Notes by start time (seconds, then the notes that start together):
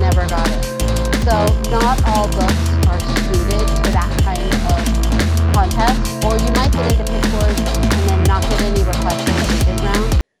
Already playing: E2 C3 A3 E4 C5
0.12 kick, closed hi-hat
0.19 snare
0.28 E1, closed hi-hat
0.37 snare
0.45 snare, closed hi-hat
0.54 snare
0.63 closed hi-hat, open hi-hat
0.80 A1, closed hi-hat
0.87 snare, closed hi-hat
0.96 snare, closed hi-hat
1.05 closed hi-hat
1.13 snare, closed hi-hat
1.22 kick, snare
1.30 E2, closed hi-hat
1.39 snare
1.47 A1 D5, kick, closed hi-hat
1.64 E1, closed hi-hat, open hi-hat
1.81 snare, closed hi-hat
1.90 snare
1.98 A1, kick, closed hi-hat
2.06 snare
2.15 snare, closed hi-hat
2.24 closed hi-hat
2.32 closed hi-hat
2.41 snare, closed hi-hat
2.49 E2, snare, closed hi-hat
2.58 closed hi-hat
2.66 closed hi-hat
2.83 kick, closed hi-hat
2.91 snare
3.00 E1, closed hi-hat
3.08 snare
3.16 snare, closed hi-hat
3.25 snare
3.34 G1, kick, closed hi-hat, open hi-hat
3.51 closed hi-hat
3.59 snare, closed hi-hat
3.67 snare, closed hi-hat
3.76 closed hi-hat
3.84 snare, closed hi-hat
3.93 kick, snare
4.02 closed hi-hat
4.10 snare
4.18 A1 C5, kick, closed hi-hat
4.35 E1, closed hi-hat, open hi-hat
4.53 snare, closed hi-hat
4.61 snare
4.69 A1, kick, snare, closed hi-hat
4.77 snare
4.86 snare, closed hi-hat
4.94 closed hi-hat
5.03 closed hi-hat
5.12 snare, closed hi-hat
5.20 E2, snare, closed hi-hat
5.29 closed hi-hat
5.37 closed hi-hat
5.54 kick, closed hi-hat
5.62 snare
5.71 E1, closed hi-hat
5.79 snare
5.88 snare, closed hi-hat
5.96 snare
6.05 closed hi-hat, open hi-hat
6.21 A1, closed hi-hat
6.30 snare, closed hi-hat
6.38 snare, closed hi-hat
6.47 closed hi-hat
6.56 snare, closed hi-hat
6.64 kick, snare
6.72 E2, closed hi-hat
6.82 snare
6.90 A1 E5, kick, closed hi-hat
7.06 E1, closed hi-hat, open hi-hat
7.24 snare, closed hi-hat
7.32 snare
7.41 A1, kick, snare, closed hi-hat
7.49 snare
7.57 snare, closed hi-hat
7.66 snare, closed hi-hat
7.74 snare, closed hi-hat
7.83 snare, closed hi-hat
7.91 E2, snare, closed hi-hat, open hi-hat
8.08 closed hi-hat
8.25 kick, closed hi-hat
8.33 snare
8.42 E1, snare, closed hi-hat
8.50 snare, closed hi-hat
8.55 snare, closed hi-hat
8.59 snare, closed hi-hat
8.68 snare
8.76 A1, kick, closed hi-hat, open hi-hat
8.93 snare, closed hi-hat, reverse cymbal
9.02 closed hi-hat
9.10 snare, closed hi-hat
9.19 snare, closed hi-hat
9.27 E2, snare, closed hi-hat
9.35 snare, closed hi-hat
9.38 snare
9.43 A1, snare, closed hi-hat
9.50 snare
9.52 snare, closed hi-hat
9.61 A1 C5, kick, closed hi-hat
9.78 E1, closed hi-hat, open hi-hat
9.94 snare, closed hi-hat
10.04 snare
10.11 A1, kick, snare, closed hi-hat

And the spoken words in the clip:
never got in. So not all books are suited to that kind of contest or you might get into pitch wars and then not get any requests in the agent round.